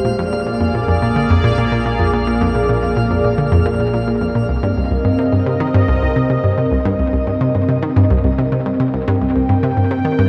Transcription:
Already playing: synth texture F5
0.05 synth drone A#1, synth arpeggio sound A#2, analog synth pad A#3 G#4 D5
0.19 synth arpeggio sound F2
0.33 synth arpeggio sound A#2
0.47 synth arpeggio sound A#2
0.61 synth arpeggio sound F2
0.75 synth arpeggio sound A#2
0.88 synth arpeggio sound F2
1.02 synth arpeggio sound A#2
1.16 synth arpeggio sound D3
1.30 synth arpeggio sound F2
1.44 synth arpeggio sound A#2
1.58 synth arpeggio sound A#2
1.72 synth arpeggio sound A#2
1.86 synth arpeggio sound A#2
1.99 synth arpeggio sound F2
2.13 synth arpeggio sound A#2
2.27 synth arpeggio sound A#2
2.41 synth arpeggio sound F2
2.55 synth arpeggio sound A#2
2.69 synth arpeggio sound A#2
2.83 synth arpeggio sound F2
2.97 synth arpeggio sound A#2
3.11 synth arpeggio sound F2
3.24 synth arpeggio sound A#2
3.38 synth arpeggio sound D3
3.52 synth arpeggio sound F2
3.66 synth arpeggio sound A#2
3.80 synth arpeggio sound A#2
3.94 synth arpeggio sound A#2
4.08 synth arpeggio sound A#2
4.21 synth arpeggio sound F2
4.35 synth arpeggio sound A#2
4.49 synth arpeggio sound C2, analog synth pad C4 A#4 D#5
4.63 synth arpeggio sound G2
4.77 synth arpeggio sound C2
4.91 synth arpeggio sound C2
5.05 synth arpeggio sound G2
5.19 synth arpeggio sound C3
5.33 synth arpeggio sound G2
5.46 synth arpeggio sound C3
5.60 synth arpeggio sound D#3
5.74 synth arpeggio sound G2
5.88 synth arpeggio sound C2
6.02 synth arpeggio sound C2
6.16 synth arpeggio sound C3
6.30 synth arpeggio sound C3
6.44 synth arpeggio sound G2
6.58 synth arpeggio sound C3
6.71 synth arpeggio sound C2
6.85 synth arpeggio sound G2
6.99 synth arpeggio sound C2
7.13 synth arpeggio sound C2
7.27 synth arpeggio sound G2
7.41 synth arpeggio sound C3
7.55 synth arpeggio sound G2
7.69 synth arpeggio sound C3
7.82 synth arpeggio sound D#3
7.96 synth arpeggio sound G2
8.10 synth arpeggio sound C2
8.24 synth arpeggio sound C2
8.38 synth arpeggio sound C3
8.52 synth arpeggio sound C3
8.66 synth arpeggio sound G2
8.80 synth arpeggio sound C3
8.94 synth arpeggio sound C2, analog synth pad G5
9.08 synth arpeggio sound G2
9.22 synth arpeggio sound C2
9.36 synth arpeggio sound C2
9.49 synth arpeggio sound G2
9.63 synth arpeggio sound C3
9.77 synth arpeggio sound G2
9.91 synth arpeggio sound C3
10.05 synth arpeggio sound D#3
10.19 synth arpeggio sound G2

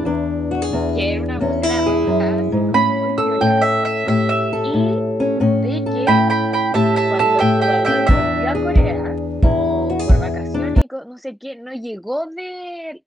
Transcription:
Already playing: steel-string acoustic guitar E3, mandolin B4 D5
0.05 steel-string acoustic guitar E2 D4
0.51 steel-string acoustic guitar F#4
0.62 steel-string acoustic guitar G#4
0.73 steel-string acoustic guitar E2
1.41 steel-string acoustic guitar E2 C#4
1.63 steel-string acoustic guitar E4
1.86 steel-string acoustic guitar G#4
2.07 steel-string acoustic guitar F#2
2.52 steel-string acoustic guitar G#2
2.74 steel-string acoustic guitar A2 C#4, mandolin B5
3.18 steel-string acoustic guitar A4, mandolin E6
3.41 steel-string acoustic guitar A2, mandolin G5
3.62 mandolin E5
3.85 mandolin E5
4.07 steel-string acoustic guitar A2 G4, mandolin E5
4.29 mandolin E5
4.53 steel-string acoustic guitar A4
4.74 steel-string acoustic guitar A2
5.20 steel-string acoustic guitar C#4
5.40 steel-string acoustic guitar A2 C#4
5.86 steel-string acoustic guitar A4
6.07 steel-string acoustic guitar A2, mandolin G5 B5
6.30 mandolin G5 B5
6.53 mandolin G5 B5
6.74 steel-string acoustic guitar A2 G4, mandolin E5 A5
6.96 mandolin E5 A5
7.19 steel-string acoustic guitar A4, mandolin E5 A5
7.39 steel-string acoustic guitar A2, mandolin E5 G5
7.61 mandolin E5 G5
7.85 steel-string acoustic guitar C#4, mandolin E5 G5
8.07 steel-string acoustic guitar E2 D4, mandolin E5, kick
8.55 steel-string acoustic guitar G#4
8.76 steel-string acoustic guitar E2, kick
9.43 steel-string acoustic guitar E2 E4, kick
9.90 steel-string acoustic guitar F#4
9.99 steel-string acoustic guitar G#4
10.09 steel-string acoustic guitar E2, kick
10.54 steel-string acoustic guitar D4
10.76 steel-string acoustic guitar E2 D4, kick

